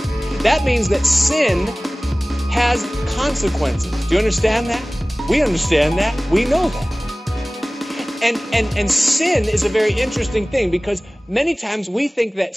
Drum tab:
HH |x-x-x-x-x-x-x-x-|x-xxx-x-x-x-x-xx|x-x-x-x-x-x-x-x-|x-xxx-x-x-x-x-x-|
TB |x-x-x-x-x-x-x-x-|x-x-x-x-x-x-x-x-|x-x-x-xxx-xx-x--|x-x-x-x-x-x-x-x-|
SD |---oo-----o-oo--|-o--ooo--o--oooo|o--oo-ooo-oo-o--|-o--oo---o--oo-o|
BD |o------o-o------|o------o--------|-o-------o------|o------o------o-|

HH |xxx-x-xxxxxx-xx-|x-xxx-xxxxx-x-x-|x-x-x-x-x-x-x-x-|----------------|
TB |x-x-x-x-x-x-x-x-|x-x-x-x-x-x-x-x-|x-x-x-x-x-x-x-x-|----------------|
SD |--ooo-oooo--o-o-|-o--oooooo--oo-o|--ooo-o---o-o-oo|o---------------|
BD |-----------o----|o-------------o-|o------o-o---o--|o---------------|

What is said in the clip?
That means that sin has consequences. Do you understand that? We understand that. We know that. And, and, and sin is a very interesting thing because many times we think that